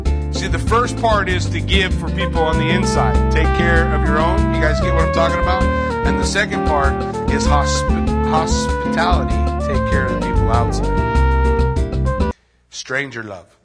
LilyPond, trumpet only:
\new Staff \with { instrumentName = "Trumpet" } { \time 4/4 \key c \major \tempo 4 = 97 r2. r8 c''16 b'16~ | b'8 a'4 g'4 e'4 e''16 des''16~ | des''8 c''4 bes'8 r8 g'4 a'16 bes'16 | c''8. g'16 a'8. b'8. a'16 f'8. d''16 c''16~ |
c''8 bes'16 a'8 g'16 bes'4. r8 c''16 b'16 | }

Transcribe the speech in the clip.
See, the first part is to give for people on the inside. Take care of your own. You guys get what I'm talking about? And the second part is hospi- hospitality. Take care of the people outside. Stranger love.